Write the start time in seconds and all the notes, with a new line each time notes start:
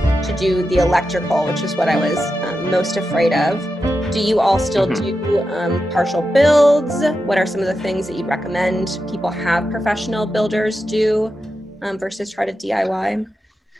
0.03 D3 F3 A3 D4 A4 D5 E5, taiko
0.28 D3 D4
0.75 D3 D4, taiko
1.22 D3 D4
1.46 D3 D4
1.93 D3 D4
2.16 D3 D4 F5
2.64 D3 D4
3.11 D3 D4
3.34 D3 D4
3.81 F2 F3 A3 C4 A4 C5 D5, taiko
4.06 F2 C4
4.53 F2 C4, taiko
5.00 F2 C4
5.23 F2 C4
5.70 F2 C4
5.94 F2 C4 G5
6.42 F2 C4
6.89 F2 C4 F4 F5
7.12 F2 C4
7.59 D2 F3 A3 D4 F4 A4 D5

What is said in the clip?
to do the electrical, which is what I was um, most afraid of. Do you all still mm-hmm. do um, partial builds? What are some of the things that you'd recommend people have professional builders do um, versus try to DIY?